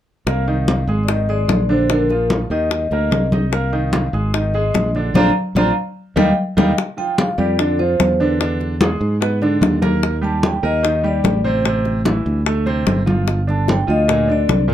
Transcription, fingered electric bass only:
0.27 C2
0.87 G#1
1.48 A#1
2.50 D#2
2.91 D2
3.11 C2
4.13 G#1
4.74 A#1
5.14 A#1
5.55 A#1
6.16 D#2
6.57 D#2
7.38 F2
8.00 E2
9.01 G#2
9.61 D#2
10.63 D#2
11.24 A1
12.26 D2
12.87 G1
13.88 D2
14.49 C2

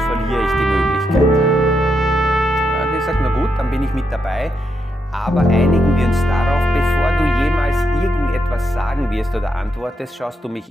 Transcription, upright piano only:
Already playing: G3 A3 C4 E4 A4
1.09 E3 A#3
1.14 C4 D4
1.20 A4
5.27 F2
5.33 F3
5.39 A3
5.45 E5
5.52 G4

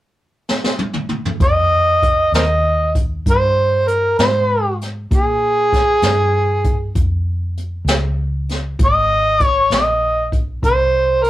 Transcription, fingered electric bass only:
1.40 F2
2.32 D#2
3.26 G2
4.19 G#2
5.11 A#2
6.02 G2
6.95 F2
7.85 C#2
8.79 G#1
9.70 A#1
10.62 C2

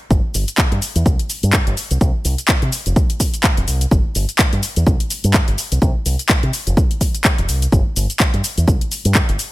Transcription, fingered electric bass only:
0.11 G1
0.34 G1
0.72 G2
0.95 E2
1.43 G2
1.67 G1
1.91 C2
2.01 C2
2.25 C2
2.62 C3
2.86 F1
3.57 F1
3.68 C2
3.91 G1
4.15 G1
4.53 G2
4.76 E2
4.87 C2
5.24 G2
5.48 G1
5.72 C2
5.82 C2
6.06 C2
6.43 C3
6.67 F1
7.38 F1
7.49 C2
7.72 G1
7.96 G1
8.34 G2
8.57 E2
8.68 C2
9.05 G2
9.29 G1

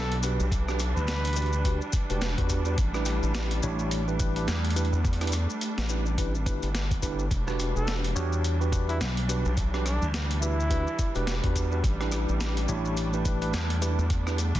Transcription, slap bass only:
Already playing: B1
0.96 D2
3.63 A1
4.48 E2
8.16 E2
9.00 B1
10.02 D2
12.69 A1
13.54 E2
14.55 A1

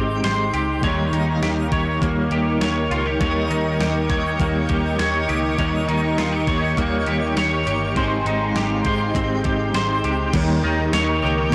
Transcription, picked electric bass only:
Already playing: G#1
0.24 G#1
0.53 C#2
0.83 D#2
1.13 D#2
1.42 D#2
1.72 D#2
2.02 D#2
2.31 D#2
2.60 D#2
2.90 C#2
3.21 D#2
3.50 D#2
3.80 D#2
4.10 D#2
4.40 D#2
4.70 D#2
4.99 D#2
5.29 C#2
5.59 D#2
5.88 D#2
6.18 D#2
6.47 D#2
6.77 D#2
7.07 D#2
7.37 D#2
7.66 G1
7.96 G#1
8.25 G#1
8.55 G#1
8.85 G#1
9.15 G#1
9.45 G#1
9.74 G#1
10.04 C#2
10.34 D#2
10.64 D#2
10.93 D#2
11.23 C#2

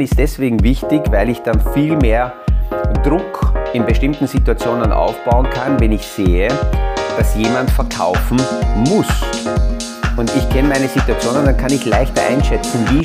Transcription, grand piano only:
0.82 F4 G#4 C5 D#5
1.06 F4 G#4 A#4 F5
1.66 F4 G#4 A#4 C#5
1.90 F4 G#4 C5 D#5
2.71 F4 G#4 C5 D#5
2.95 G4 A#4 C#5 G5
3.55 G4 A#4 C#5 D#5
3.79 F4 G#4 C5 D#5
4.61 F4 G#4 C5 D#5
4.84 F4 G#4 A#4 F5
5.44 F4 G#4 A#4 C#5
5.68 F4 G#4 C5 D#5
6.49 F4 G#4 C5 D#5
6.73 G4 A#4 C#5 G5
6.97 G4 A#4 C#5 D#5
7.09 G4 A#4 C#5 D#5
7.44 G4 A#4 C#5 F5
8.38 F4 G#4 C5 D#5
8.62 F4 G#4 A#4 F5
9.22 F4 G#4 A#4 C#5
9.46 F4 G#4 C5 D#5
10.27 F4 G#4 C5 D#5
10.51 G4 A#4 C#5 G5
11.11 G4 A#4 C#5 D#5
11.35 F4 G#4 C5 D#5
12.16 F4 G#4 C5 D#5
12.40 F4 G#4 A#4 F5

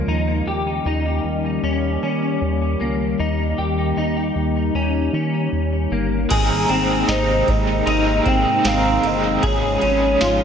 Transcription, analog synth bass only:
0.07 D#2
0.46 D#2
0.85 D#2
1.24 D#2
1.63 D#2
2.02 D#3
2.41 D#2
2.80 C#2
3.19 D#2
3.58 D#2
3.97 D#2
4.35 D#2
4.74 D#2
5.13 D#3
5.52 D#2
5.91 G1
6.30 G#1
6.69 G#1
7.08 G#1
7.48 G#1
7.86 G#1
8.26 G#2
8.64 G#1
9.03 G1
9.43 G#1
9.82 G#1
10.21 G#1

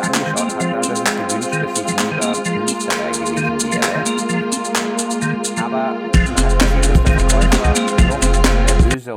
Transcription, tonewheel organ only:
0.03 F3
0.14 A#3
0.26 D#3
0.37 A#3
0.60 F3
0.83 C4
1.52 D#3
1.88 F3
1.99 A#3
2.11 D#3
2.22 A#3
2.45 F3
2.68 C4
3.37 D#3
3.72 F3
3.83 A#3
3.95 D#3
4.06 A#3
4.29 F3
4.52 C4
5.22 D#3
5.57 F3
6.14 F3
6.37 C4
7.06 D#3
7.41 F3
7.52 A#3
7.64 D#3
7.75 A#3
7.98 F3
8.22 C4
8.91 D#3

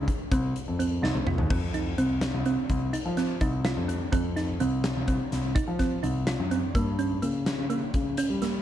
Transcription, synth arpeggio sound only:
Already playing: D#4
0.32 C4
0.79 C4
1.03 D#4
1.27 F4
1.50 C4
1.74 D#4
1.98 C4
2.46 C4
2.93 D#4
3.17 C4
3.41 D#4
3.65 F4
3.88 C4
4.12 C4
4.36 D#4
4.60 C4
5.08 C4
5.55 D#4
5.79 C4
6.03 D#4
6.27 F4
6.51 C4
6.75 A#3
6.99 C#4
7.22 A#3
7.70 A#3
8.18 C#4
8.42 A#3

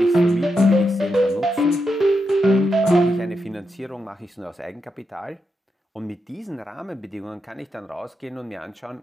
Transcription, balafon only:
0.00 F4
0.14 F3 F4
0.43 D5
0.57 G3
0.72 C5
1.00 D5
1.14 B4
1.43 F5
1.57 D4
1.87 A4
2.00 G4
2.29 G4
2.43 G3 G4
2.72 E5
2.87 F3 F4
2.95 F5

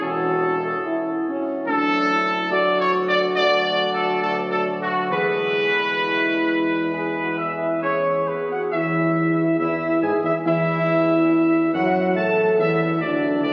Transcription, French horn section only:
0.03 F#4
0.86 E4
1.28 C#4
1.69 D4
2.11 E4
2.51 F#4
5.11 G#4
6.04 E4
6.94 G#4
7.23 F#4
7.37 E4
7.52 G#4
7.82 C#4 G#4
8.28 B3 G#4
8.51 F#4
8.74 E4
9.59 E4
10.03 G#4
10.25 E4
10.46 E4
11.74 F#4
12.18 A4
12.58 E4
13.02 D4
13.44 D4

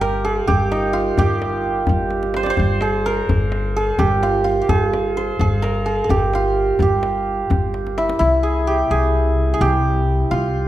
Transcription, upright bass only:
Already playing: G1
0.49 G1
1.19 G1
1.89 G1
2.59 G1
3.29 G1
3.99 G1
4.69 G1
5.39 G1
6.09 G1
6.80 G1
7.50 G1
8.20 C2
8.91 C2
9.61 C2
10.31 C2

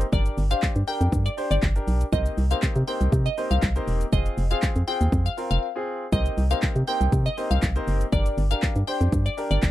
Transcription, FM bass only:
0.13 G1
0.38 G1
0.63 G2
0.76 G2
1.01 F2
1.12 G2
1.51 G1
1.63 G1
1.88 B1
2.13 C2
2.38 C2
2.63 C3
2.76 C3
3.01 C2
3.12 C3
3.51 C2
3.63 C2
3.88 E1
4.13 F1
4.38 F1
4.63 F2
4.76 F2
5.01 D#2
5.12 F2
5.51 F1
6.12 C2
6.38 C2
6.63 C3
6.76 C3
7.01 C2
7.12 C3
7.51 C2
7.63 C2
7.88 F#1
8.13 G1
8.38 G1
8.63 G2
8.76 G2
9.01 F2
9.12 G2
9.51 G1
9.63 G1

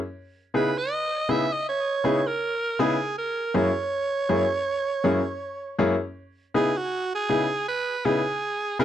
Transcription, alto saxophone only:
0.56 B4
0.78 D#5
1.31 E5
1.53 D#5
1.69 C#5
2.27 A#4
2.81 G#4
3.18 A#4
3.56 C#5
6.56 G#4
6.77 F#4
7.15 G#4
7.69 B4
8.05 G#4
8.81 A#4

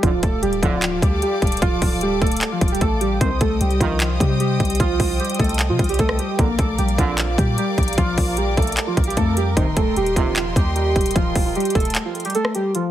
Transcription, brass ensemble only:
0.03 F2 A2 D3
0.63 F2 A2 D3
3.21 G2 C3 D#3
3.81 G2 C3 D#3
6.39 F2 A#2 D3
6.98 F2 A#2 D3
9.57 D#2 G2 C3
10.16 D#2 G2 C3

